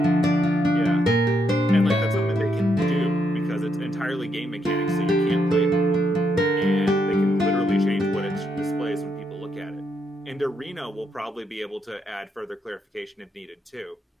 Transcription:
0.00 0.99 D3 medium
0.00 0.22 D4 medium
0.00 0.42 F4 soft
0.00 0.20 E5 medium
0.04 0.84 F3 soft
0.23 0.64 D4 soft
0.23 1.01 D5 medium
0.43 1.04 F4 soft
0.65 1.05 D4 soft
0.85 1.05 F3 soft
1.06 1.87 A#2 medium
1.06 1.45 A#4 medium
1.27 1.90 G4 soft
1.49 1.90 D4 soft
1.49 1.88 C5 medium
1.69 1.89 G3 soft
1.90 2.78 A2 soft
1.90 2.35 C#5 medium
2.14 2.82 G4 soft
2.36 2.81 E4 soft
2.59 2.80 G3 soft
2.77 4.60 D3 soft
2.77 4.61 F3 soft
2.77 4.62 F4 soft
2.82 3.70 D5 medium
4.65 6.35 D3 soft
4.65 5.07 F4 medium
4.88 5.29 F3 soft
5.09 5.50 D4 soft
5.09 5.49 G4 medium
5.30 5.71 F3 soft
5.51 5.93 D4 soft
5.51 6.36 A4 medium
5.72 6.14 F3 soft
5.94 6.39 D4 soft
6.15 6.38 F3 soft
6.37 8.12 D3 soft
6.37 6.85 A#4 medium
6.62 7.12 G3 soft
6.87 7.38 D4 soft
6.87 7.38 G4 medium
7.13 7.67 G3 soft
7.40 7.99 D4 soft
7.40 7.97 F4 medium
7.69 8.29 G3 soft
8.00 8.56 D4 soft
8.00 8.55 G4 medium
8.13 11.10 D3 soft
8.30 8.34 G3 soft
8.35 11.32 A3 soft
8.57 11.54 D4 soft

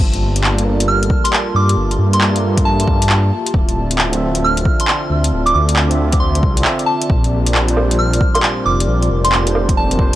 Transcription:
0.00 1.09 G1 loud
0.00 3.51 A#3 medium
0.00 7.07 F4 medium
0.00 3.52 G4 medium
0.00 1.76 D5 medium
0.00 7.07 A5 medium
0.13 closed hi-hat soft
0.36 closed hi-hat medium
0.44 clap loud
0.54 2.30 G3 medium
0.54 2.32 F4 medium
0.58 2.33 A4 medium
0.58 2.35 A#4 medium
0.58 closed hi-hat soft
0.80 closed hi-hat medium
0.88 1.12 F6 medium
1.03 closed hi-hat soft
1.10 kick loud
1.24 1.47 C6 medium
1.24 closed hi-hat medium
1.33 clap loud
1.55 1.76 G2 medium
1.55 1.79 D6 medium
1.69 closed hi-hat medium
1.77 1.98 G1 medium
1.77 3.54 E5 medium
1.91 closed hi-hat soft
1.99 3.31 G2 medium
2.13 2.37 C6 medium
2.13 closed hi-hat medium
2.21 clap loud
2.32 2.84 G3 medium
2.32 2.86 F4 medium
2.32 closed hi-hat soft
2.38 2.87 A4 medium
2.38 2.88 A#4 medium
2.57 kick loud
2.57 closed hi-hat medium
2.65 3.29 A5 medium
2.80 closed hi-hat soft
2.86 2.99 G3 medium
2.86 3.00 F4 medium
2.86 3.00 A4 medium
2.86 3.01 A#4 medium
2.86 kick loud
3.02 closed hi-hat medium
3.09 clap loud
3.46 closed hi-hat medium
3.54 4.65 D1 medium
3.54 10.15 C4 medium
3.54 10.15 D5 medium
3.54 7.07 E5 medium
3.54 kick loud
3.69 closed hi-hat soft
3.91 closed hi-hat medium
3.98 clap loud
4.09 5.86 D3 medium
4.09 5.87 C4 medium
4.09 closed hi-hat soft
4.14 5.88 F4 medium
4.14 5.90 E5 medium
4.35 closed hi-hat medium
4.44 4.68 F6 medium
4.57 closed hi-hat soft
4.65 kick loud
4.80 5.03 C6 medium
4.80 closed hi-hat medium
4.88 clap loud
5.10 5.31 D2 medium
5.24 closed hi-hat medium
5.33 5.54 D1 medium
5.46 5.51 D6 medium
5.46 closed hi-hat soft
5.54 6.42 D2 loud
5.54 5.64 D6 medium
5.69 closed hi-hat medium
5.76 clap loud
5.87 6.40 D3 medium
5.87 6.41 C4 medium
5.87 closed hi-hat soft
5.92 6.42 F4 medium
5.92 6.44 E5 medium
6.12 kick loud
6.12 closed hi-hat soft
6.20 6.44 C6 medium
6.35 closed hi-hat soft
6.43 6.64 C2 medium
6.43 kick loud
6.54 7.07 D3 medium
6.54 7.09 C4 medium
6.54 closed hi-hat medium
6.60 7.10 F4 medium
6.60 7.11 E5 medium
6.65 clap loud
6.79 closed hi-hat soft
6.86 7.15 A5 medium
7.02 closed hi-hat medium
7.10 8.20 A#1 medium
7.10 10.15 F4 medium
7.10 10.15 G4 medium
7.10 10.15 A#4 medium
7.10 kick loud
7.24 closed hi-hat soft
7.46 closed hi-hat medium
7.55 clap loud
7.65 9.41 A#2 medium
7.65 9.43 G3 medium
7.65 closed hi-hat soft
7.70 9.44 D4 medium
7.70 9.45 C5 medium
7.77 low woodblock soft
7.91 closed hi-hat soft
7.99 8.23 F6 medium
8.13 closed hi-hat soft
8.21 kick loud
8.35 8.58 C6 medium
8.35 closed hi-hat soft
8.35 low woodblock soft
8.43 clap loud
8.66 8.87 F1 medium
8.66 8.89 D6 medium
8.80 closed hi-hat medium
8.88 9.09 A#1 loud
9.02 closed hi-hat soft
9.10 10.15 F1 medium
9.24 9.48 C6 medium
9.24 closed hi-hat medium
9.32 clap loud
9.43 9.95 A#2 medium
9.43 9.97 G3 medium
9.43 closed hi-hat soft
9.49 9.98 D4 medium
9.49 9.99 C5 medium
9.55 low woodblock soft
9.69 kick loud
9.69 closed hi-hat soft
9.77 10.15 A5 medium
9.91 closed hi-hat soft
9.97 10.10 A#2 medium
9.97 10.11 G3 medium
9.97 10.12 D4 medium
9.97 10.12 C5 medium
9.97 kick loud

